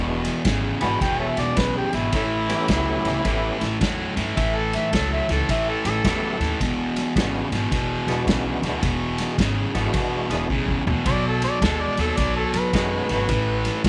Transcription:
Already playing: E1 E2 B2 G#3 B3 D4 E4 F#4
0.25 snare, ride
0.45 G#1 E2 C#3, kick, snare, ride
0.81 G#1 E2 B2 G#3 B3 D4 E4 F#4 F#5 G#5 B5, snare, ride
1.01 E1 E2 B2 G5, kick, snare, ride
1.20 A4 C#5 E5
1.37 E1 D5, snare, ride
1.57 B1 E2 C#3 B4, kick, snare, ride
1.78 G4
1.93 G#1 E2 B2 E4, snare, ride
2.12 A1 A2 E3 A3 C#4 E4, kick, snare, ride
2.49 A3 B3 C#4 E4 G4, snare, ride
2.68 C#2 A2 F#3, kick, snare, ride
3.05 C#2 A2 E3, snare, ride
3.25 A1 A2 E3 A3 B3 C#4 E4 G4, kick, snare, ride
3.61 A1, snare, ride
3.81 E2 A2 F#3, kick, snare, ride
4.16 G2 A2 E3, snare, ride
4.36 A1 A2 E3 E5, kick, snare, ride
4.56 A4
4.73 E5, snare, ride
4.92 C#2 A2 F#3 A4, kick, snare, ride
5.13 E5
5.29 C#2 A2 E3 A4, snare, ride
5.49 A1 A2 E3 E5, kick, snare, ride
5.69 A4
5.85 A1 A4, snare, ride
6.04 E2 A2 F#3 A3 B3 C#4 E4 G4, kick, snare, ride
6.40 D#2 A2 E3, snare, ride
6.60 E1 E2 B2, kick, snare, ride
6.96 snare, ride
7.16 G#1 E2 C#3 G#3 B3 D4 E4 F#4, kick, snare, ride
7.52 G#1 E2 B2, snare, ride
7.72 E1 E2 B2, kick, snare, ride
8.07 E1 G#3 B3 D4 E4 F#4, snare, ride
8.27 B1 E2 C#3, kick, snare, ride
8.62 D2 E2 B2, snare, ride
8.83 E1 E2 B2, kick, snare, ride
9.18 snare, ride
9.38 G#1 E2 C#3, kick, snare, ride
9.74 G#1 E2 B2 G#3 B3 D4 E4 F#4, snare, ride
9.94 E1 E2 B2, kick, snare, ride
10.30 E1 G#3 B3 D4 E4 G#4, snare, ride
10.50 B1 E2 C#3, kick
10.68 kick
10.87 D2 E2 B2, floor tom
11.05 B1 B2 F#3 D5, kick, snare, ride
11.27 A4
11.42 D5, snare, ride
11.62 D#2 B2 G#3 A4, kick, snare, ride
11.82 D5
11.97 D#2 B2 F#3 A4, snare, ride
12.17 B1 B2 F#3 D5, kick, snare, ride
12.36 A4
12.53 B1 B4, snare, ride
12.73 F#2 B2 G#3 A3 B3 C#4 D#4 F#4, kick, snare, ride
13.09 G#1 B2 F#3, snare, ride
13.29 A1 A2 E3, kick, snare, ride
13.65 snare, ride
13.84 C#2 A2 F#3, kick, ride

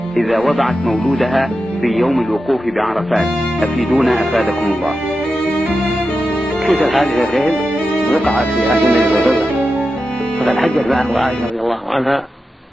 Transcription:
Already playing: D2 A2 F3 D4 F4 A4 D5 A5
0.04 F4
0.24 A#3 A4 A#4
0.46 F3
0.66 F2 A3 A4
0.88 D3
1.08 F3
1.28 D4
1.51 G3 G4 A4
1.72 F4
1.93 F3 F4 D5
2.15 A5
2.36 D5
2.56 F4
2.78 A4
2.98 F3
3.16 D#2 F4 F5
3.38 A#2
3.59 G3 D#4 D#5
3.80 G4
3.99 F4 A#4 F5
4.20 G4
4.39 D#4 D#5 G5
4.61 A#5
4.81 D4 D5 G5
5.03 G4
5.23 D#4 A#4 D#5
5.46 G3
5.66 C2 F4 F5
5.90 G2
6.08 A3 D#4 D#5
6.30 G4
6.50 F4 A4 F5
6.74 G4
6.93 D#4 D#5 G5
7.17 A5
7.35 D4 D5 G5
7.59 A4
7.78 D#4 G4 D#5
8.02 A3
8.21 C#2 E4 E5
8.45 C#3
8.66 A3
8.86 G4
9.10 A4
9.31 G4
9.50 C#4 C#5 G5
9.76 A5
9.96 B3 B4 G5
10.20 A4
10.45 G4
10.67 A3
10.90 D2 B3 B4
11.16 A2
11.38 A3

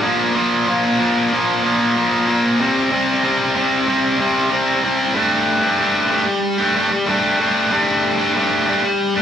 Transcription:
0.02 A#2 F3 A#3
0.34 A#2 F3 A#3
0.68 A#2 F3 A#3
0.99 A#2 F3 A#3
1.32 A#2 F3 A#3
1.63 A#2 F3 A#3
1.95 A#2 F3 A#3
2.28 A#2 F3 A#3
2.60 C3 G3 C4
2.91 C3 G3 C4
3.23 C3 G3 C4
3.55 C3 G3 C4
3.87 C3 G3 C4
4.20 C3 G3 C4
4.51 C3 G3 C4
4.83 C3 G3 C4
5.14 G3 A3 D4 G4
5.63 A3 D4 G4
5.78 G3 A3 D4 G4
6.10 G3 A3 D4 G4
6.27 muted distorted electric guitar stroke
6.58 A3 D4 G4
6.75 G3 A3 D4 G4
6.91 muted distorted electric guitar stroke
7.06 G3 A3 D4 G4
7.38 G3 A3 D4 G4
7.70 G3 A3 D4 G4
8.18 A3 D4 G4
8.34 G3 A3 D4 G4
8.66 G3 A3 D4 G4
8.82 muted distorted electric guitar stroke
9.14 A3 D4 G4

